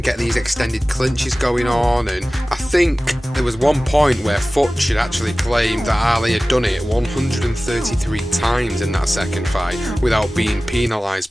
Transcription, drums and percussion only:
0.05 finger snap medium
0.05 closed hi-hat medium
0.18 clap soft
0.18 closed hi-hat medium
0.18 shaker medium
0.30 kick loud
0.30 clap loud
0.30 closed hi-hat medium
0.30 shaker medium
0.44 closed hi-hat soft
0.44 shaker soft
0.56 closed hi-hat medium
0.70 closed hi-hat soft
0.70 shaker medium
0.81 kick loud
0.81 closed hi-hat medium
0.81 shaker medium
0.95 closed hi-hat soft
0.95 shaker soft
1.07 closed hi-hat medium
1.20 closed hi-hat medium
1.20 shaker medium
1.32 kick loud
1.32 clap loud
1.32 closed hi-hat medium
1.32 shaker medium
1.46 closed hi-hat soft
1.46 shaker soft
1.58 closed hi-hat medium
1.71 closed hi-hat medium
1.71 shaker medium
1.83 kick loud
1.83 closed hi-hat soft
1.83 shaker medium
1.96 closed hi-hat soft
1.96 shaker soft
2.09 finger snap medium
2.09 closed hi-hat medium
2.22 closed hi-hat soft
2.22 shaker medium
2.33 kick loud
2.33 clap loud
2.33 closed hi-hat medium
2.33 shaker medium
2.47 closed hi-hat soft
2.47 shaker soft
2.59 kick medium
2.59 closed hi-hat medium
2.73 closed hi-hat soft
2.73 shaker medium
2.85 kick loud
2.85 closed hi-hat soft
2.85 shaker medium
2.98 finger snap medium
2.98 closed hi-hat soft
2.98 shaker soft
3.10 closed hi-hat medium
3.23 closed hi-hat soft
3.23 shaker medium
3.36 kick loud
3.36 clap loud
3.36 closed hi-hat medium
3.36 shaker medium
3.49 closed hi-hat soft
3.49 shaker soft
3.61 closed hi-hat medium
3.74 closed hi-hat soft
3.74 shaker medium
3.87 kick loud
3.87 closed hi-hat medium
3.87 ride medium
3.87 shaker medium
4.00 snare soft
4.00 closed hi-hat soft
4.00 mid tom loud
4.00 shaker soft
4.12 finger snap medium
4.12 open hi-hat loud
4.12 ride medium
4.25 clap soft
4.25 closed hi-hat soft
4.25 shaker medium
4.37 kick loud
4.37 snare loud
4.37 clap loud
4.37 closed hi-hat medium
4.37 ride medium
4.37 shaker medium
4.51 closed hi-hat soft
4.51 shaker soft
4.63 open hi-hat loud
4.63 ride medium
4.76 snare medium
4.76 closed hi-hat soft
4.76 mid tom medium
4.76 shaker medium
4.88 kick loud
4.88 closed hi-hat soft
4.88 ride medium
4.88 shaker medium
5.02 snare soft
5.02 closed hi-hat soft
5.02 shaker soft
5.13 open hi-hat loud
5.13 ride medium
5.27 snare soft
5.27 closed hi-hat soft
5.27 shaker medium
5.39 kick loud
5.39 snare loud
5.39 clap loud
5.39 closed hi-hat medium
5.39 ride medium
5.39 shaker medium
5.52 closed hi-hat soft
5.52 ride soft
5.52 shaker soft
5.64 open hi-hat loud
5.64 ride medium
5.78 closed hi-hat medium
5.78 shaker medium
5.90 kick loud
5.90 closed hi-hat medium
5.90 ride medium
5.90 shaker medium
6.03 snare medium
6.03 closed hi-hat soft
6.03 mid tom medium
6.03 shaker soft
6.15 finger snap medium
6.15 snare soft
6.15 open hi-hat loud
6.15 ride medium
6.29 closed hi-hat medium
6.29 shaker medium
6.40 kick loud
6.40 snare loud
6.40 clap loud
6.40 closed hi-hat medium
6.40 ride medium
6.40 shaker medium
6.54 snare soft
6.54 closed hi-hat soft
6.54 shaker soft
6.66 kick medium
6.66 open hi-hat loud
6.66 open hi-hat medium
6.80 closed hi-hat medium
6.80 shaker medium
6.91 kick loud
6.91 closed hi-hat medium
6.91 ride medium
6.91 shaker medium
7.04 finger snap medium
7.04 closed hi-hat soft
7.04 shaker soft
7.16 open hi-hat loud
7.16 ride medium
7.30 closed hi-hat medium
7.30 shaker medium
7.42 kick loud
7.42 snare loud
7.42 clap loud
7.42 closed hi-hat medium
7.42 ride medium
7.42 shaker medium
7.56 closed hi-hat soft
7.56 shaker soft
7.68 open hi-hat loud
7.68 ride medium
7.81 closed hi-hat medium
7.81 shaker medium
7.93 kick loud
7.93 closed hi-hat medium
7.93 ride loud
7.93 shaker medium
8.07 snare soft
8.07 closed hi-hat soft
8.07 mid tom medium
8.07 shaker soft
8.19 finger snap medium
8.19 open hi-hat loud
8.19 ride medium
8.32 clap soft
8.32 closed hi-hat medium
8.32 shaker medium
8.44 kick loud
8.44 snare loud
8.44 clap loud
8.44 closed hi-hat medium
8.44 ride medium
8.44 shaker medium
8.58 closed hi-hat soft
8.58 shaker soft
8.70 open hi-hat loud
8.70 ride medium
8.83 snare medium
8.83 closed hi-hat medium
8.83 mid tom medium
8.83 shaker medium
8.95 kick loud
8.95 closed hi-hat medium
8.95 ride loud
8.95 shaker medium
9.08 snare soft
9.08 closed hi-hat soft
9.08 shaker soft
9.21 open hi-hat loud
9.21 ride medium
9.33 snare soft
9.33 closed hi-hat medium
9.33 shaker medium
9.46 kick loud
9.46 snare loud
9.46 clap loud
9.46 closed hi-hat medium
9.46 ride medium
9.46 shaker medium
9.59 closed hi-hat soft
9.59 ride soft
9.59 shaker soft
9.71 open hi-hat loud
9.71 ride medium
9.84 closed hi-hat medium
9.84 shaker medium
9.96 kick loud
9.96 closed hi-hat medium
9.96 ride medium
9.96 shaker medium
10.10 snare medium
10.10 closed hi-hat soft
10.10 mid tom medium
10.10 shaker soft
10.22 finger snap medium
10.22 snare soft
10.22 open hi-hat loud
10.22 ride medium
10.35 closed hi-hat medium
10.35 shaker medium
10.47 kick loud
10.47 snare loud
10.47 clap loud
10.47 closed hi-hat medium
10.47 ride medium
10.47 shaker medium
10.60 snare soft
10.60 closed hi-hat soft
10.60 shaker soft
10.73 kick medium
10.73 open hi-hat loud
10.73 ride medium

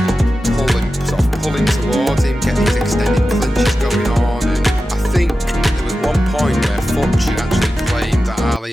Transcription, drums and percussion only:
0.08 high bongo medium
0.08 low bongo medium
0.08 maracas soft
0.19 kick loud
0.19 high conga medium
0.19 low conga medium
0.19 maracas medium
0.44 high conga medium
0.44 low conga loud
0.44 maracas loud
0.58 maracas soft
0.69 kick loud
0.69 cross-stick loud
0.69 clap loud
0.69 maracas medium
0.82 low bongo medium
0.94 maracas loud
1.08 cross-stick medium
1.08 maracas soft
1.18 kick loud
1.18 high conga medium
1.18 low conga loud
1.18 maracas medium
1.33 high bongo loud
1.43 maracas loud
1.57 high conga medium
1.57 maracas soft
1.68 kick loud
1.68 cross-stick loud
1.68 clap loud
1.68 maracas medium
1.82 maracas soft
1.93 maracas medium
2.07 high bongo medium
2.07 maracas soft
2.17 kick loud
2.17 low bongo medium
2.17 maracas medium
2.42 mid tom medium
2.42 high conga medium
2.42 low conga loud
2.42 maracas loud
2.56 maracas soft
2.67 kick loud
2.67 cross-stick loud
2.67 clap loud
2.67 maracas medium
2.81 mid tom medium
2.81 high bongo loud
2.91 low bongo medium
2.91 high conga medium
2.91 maracas loud
3.06 cross-stick medium
3.06 low bongo medium
3.06 maracas soft
3.17 kick loud
3.17 mid tom loud
3.17 high conga medium
3.17 low conga loud
3.17 maracas soft
3.31 high bongo medium
3.42 high bongo medium
3.42 maracas loud
3.55 low bongo medium
3.55 high conga medium
3.55 maracas soft
3.66 kick loud
3.66 cross-stick loud
3.66 clap loud
3.66 maracas medium
3.80 maracas soft
3.90 clap medium
3.90 mid tom loud
3.90 maracas medium
4.05 high bongo medium
4.05 low bongo medium
4.05 maracas soft
4.16 kick loud
4.16 high conga medium
4.16 low conga medium
4.16 maracas medium
4.41 high conga medium
4.41 low conga loud
4.41 maracas medium
4.55 maracas soft
4.66 kick loud
4.66 cross-stick loud
4.66 clap loud
4.66 maracas medium
4.78 low bongo medium
4.90 maracas loud
5.05 cross-stick medium
5.05 maracas soft
5.15 kick loud
5.15 high conga medium
5.15 low conga loud
5.15 maracas soft
5.30 high bongo medium
5.40 maracas medium
5.53 high conga medium
5.53 maracas soft
5.64 kick loud
5.64 cross-stick loud
5.64 clap loud
5.64 maracas soft
5.78 maracas soft
5.89 maracas medium
6.04 high bongo medium
6.04 maracas soft
6.14 kick loud
6.14 low bongo medium
6.14 maracas soft
6.39 mid tom medium
6.39 high conga medium
6.39 low conga medium
6.39 maracas loud
6.53 maracas soft
6.63 kick loud
6.63 cross-stick loud
6.63 clap loud
6.63 maracas soft
6.78 mid tom loud
6.78 high bongo loud
6.88 low bongo medium
6.88 high conga medium
6.88 maracas medium
7.02 cross-stick medium
7.02 low bongo medium
7.02 maracas soft
7.13 kick loud
7.13 mid tom loud
7.13 high conga medium
7.13 low conga loud
7.13 maracas medium
7.27 high bongo loud
7.37 high bongo medium
7.37 maracas loud
7.51 mid tom medium
7.51 low bongo loud
7.51 high conga medium
7.51 maracas soft
7.63 kick loud
7.63 cross-stick loud
7.63 clap loud
7.63 maracas medium
7.77 maracas soft
7.87 kick medium
7.87 clap medium
7.87 mid tom loud
7.87 maracas medium
8.02 high bongo medium
8.02 low bongo medium
8.02 maracas soft
8.12 kick loud
8.12 high conga medium
8.12 low conga medium
8.12 maracas medium
8.26 maracas soft
8.37 low bongo medium
8.37 high conga medium
8.37 low conga loud
8.37 maracas medium
8.52 maracas soft

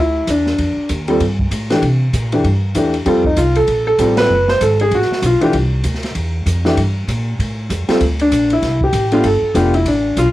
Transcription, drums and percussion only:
0.27 kick soft
0.27 hi-hat pedal medium
0.27 ride medium
0.46 snare soft
0.58 kick soft
0.58 ride medium
0.89 kick soft
0.89 hi-hat pedal medium
0.89 ride medium
1.08 ride soft
1.20 kick soft
1.20 ride medium
1.39 kick medium
1.51 kick soft
1.51 hi-hat pedal medium
1.51 ride medium
1.70 snare medium
1.70 ride soft
1.82 kick soft
1.82 ride medium
2.13 kick soft
2.13 hi-hat pedal medium
2.13 ride medium
2.32 ride soft
2.44 kick soft
2.44 ride medium
2.75 kick soft
2.75 hi-hat pedal medium
2.75 ride medium
2.94 ride soft
3.06 kick soft
3.06 ride medium
3.24 kick soft
3.36 kick soft
3.36 hi-hat pedal medium
3.36 ride medium
3.55 ride soft
3.67 kick soft
3.67 ride medium
3.99 kick soft
3.99 hi-hat pedal medium
3.99 ride medium
4.17 snare medium
4.17 ride medium
4.48 snare soft
4.61 kick soft
4.61 hi-hat pedal medium
4.61 ride medium
4.79 ride soft
4.91 kick soft
4.91 ride medium
5.02 snare soft
5.12 snare soft
5.22 kick soft
5.22 hi-hat pedal medium
5.22 ride medium
5.41 ride soft
5.53 kick soft
5.53 ride medium
5.84 kick soft
5.84 hi-hat pedal medium
5.84 ride medium
5.94 snare soft
6.03 snare soft
6.03 ride soft
6.15 kick soft
6.15 ride medium
6.46 kick soft
6.46 hi-hat pedal medium
6.46 ride medium
6.65 snare medium
6.77 kick soft
6.77 ride medium
7.08 kick soft
7.08 hi-hat pedal medium
7.08 ride medium
7.39 kick soft
7.39 ride medium
7.70 kick soft
7.70 hi-hat pedal medium
7.70 ride medium
7.89 snare medium
7.89 ride soft
8.00 kick soft
8.00 ride medium
8.19 ride soft
8.32 kick soft
8.32 hi-hat pedal medium
8.32 ride medium
8.50 ride soft
8.63 kick soft
8.63 snare soft
8.63 ride medium
8.81 kick medium
8.93 kick soft
8.93 hi-hat pedal soft
8.93 ride medium
9.12 ride soft
9.24 kick soft
9.24 ride medium
9.55 kick soft
9.55 hi-hat pedal medium
9.55 ride medium
9.74 ride soft
9.86 kick soft
9.86 ride medium
10.17 kick soft
10.17 hi-hat pedal medium
10.17 ride medium

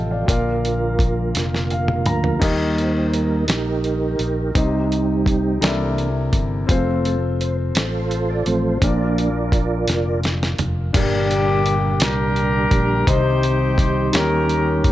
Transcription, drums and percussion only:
0.28 kick medium
0.28 closed hi-hat medium
0.65 closed hi-hat soft
0.99 kick medium
0.99 closed hi-hat soft
1.35 snare soft
1.35 closed hi-hat medium
1.54 snare soft
1.70 closed hi-hat soft
1.88 mid tom medium
2.06 closed hi-hat soft
2.06 mid tom medium
2.24 floor tom medium
2.42 kick medium
2.42 closed hi-hat medium
2.42 crash medium
2.78 closed hi-hat soft
3.14 closed hi-hat soft
3.48 snare medium
3.48 closed hi-hat medium
3.84 closed hi-hat soft
4.19 closed hi-hat soft
4.55 kick medium
4.55 closed hi-hat medium
4.92 closed hi-hat soft
5.26 kick medium
5.26 closed hi-hat soft
5.62 snare loud
5.62 closed hi-hat medium
5.98 closed hi-hat soft
6.33 kick medium
6.33 closed hi-hat soft
6.69 kick medium
6.69 closed hi-hat medium
7.05 closed hi-hat soft
7.41 closed hi-hat soft
7.75 snare medium
7.75 closed hi-hat medium
8.11 closed hi-hat soft
8.46 closed hi-hat soft
8.82 kick medium
8.82 closed hi-hat medium
9.18 closed hi-hat soft
9.52 kick medium
9.52 closed hi-hat soft
9.88 snare soft
9.88 closed hi-hat medium
10.23 snare medium
10.23 closed hi-hat soft
10.43 snare medium
10.58 closed hi-hat soft
10.58 floor tom medium
10.94 kick loud
10.94 closed hi-hat medium
10.94 crash medium
11.31 closed hi-hat soft
11.66 closed hi-hat soft
12.00 snare loud
12.00 closed hi-hat medium
12.36 closed hi-hat soft
12.71 kick medium
12.71 closed hi-hat medium
13.07 kick loud
13.07 closed hi-hat medium
13.43 closed hi-hat soft
13.78 kick medium
13.78 closed hi-hat soft
14.13 snare loud
14.13 closed hi-hat medium
14.49 closed hi-hat soft
14.84 kick medium
14.84 closed hi-hat soft

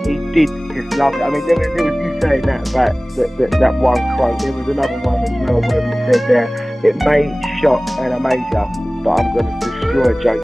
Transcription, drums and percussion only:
0.04 closed hi-hat medium
0.47 closed hi-hat medium
0.70 cross-stick medium
0.91 snare loud
0.91 closed hi-hat medium
1.35 closed hi-hat soft
1.35 open hi-hat medium
1.49 closed hi-hat medium
1.56 kick medium
1.64 closed hi-hat medium
1.78 closed hi-hat medium
2.21 kick medium
2.21 closed hi-hat medium
2.43 kick medium
2.43 cross-stick medium
2.65 snare loud
2.65 closed hi-hat medium
2.87 kick medium
3.10 open hi-hat medium
3.52 kick loud
3.52 closed hi-hat medium
3.95 closed hi-hat medium
4.18 cross-stick medium
4.39 snare loud
4.39 closed hi-hat medium
4.83 closed hi-hat medium
5.04 kick medium
5.26 closed hi-hat medium
5.48 kick medium
5.69 kick loud
5.69 closed hi-hat medium
5.92 cross-stick medium
6.13 snare loud
6.13 closed hi-hat medium
6.57 closed hi-hat medium
7.00 closed hi-hat medium
7.43 closed hi-hat medium
7.66 cross-stick medium
7.87 snare loud
7.87 closed hi-hat medium
8.31 closed hi-hat medium
8.52 kick medium
8.74 closed hi-hat medium
9.17 kick medium
9.17 closed hi-hat medium
9.39 kick medium
9.39 cross-stick medium
9.61 snare loud
9.61 closed hi-hat medium
9.82 kick medium
10.04 kick medium
10.04 closed hi-hat medium

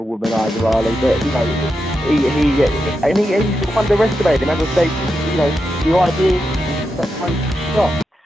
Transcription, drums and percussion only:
0.24 snare medium
0.37 snare medium
0.48 snare medium
0.59 mid tom medium
0.72 kick loud
0.72 open hi-hat medium
0.85 snare soft
1.21 snare loud
1.21 open hi-hat medium
1.70 kick loud
1.70 open hi-hat medium
1.94 kick loud
2.17 snare loud
2.17 open hi-hat medium
2.42 kick loud
2.67 kick loud
2.67 open hi-hat medium
3.15 snare loud
3.15 open hi-hat medium
3.64 kick loud
3.64 open hi-hat medium
3.88 kick loud
4.12 snare loud
4.12 open hi-hat medium
4.36 kick loud
4.60 kick loud
4.60 crash medium
4.73 snare soft
5.08 snare loud
5.08 open hi-hat medium
5.57 kick loud
5.57 open hi-hat medium
5.81 kick loud
6.06 snare loud
6.06 open hi-hat medium
6.30 kick loud
6.54 kick loud
6.54 open hi-hat medium
6.67 snare soft
7.03 snare loud
7.03 open hi-hat medium
7.52 kick loud
7.52 open hi-hat medium

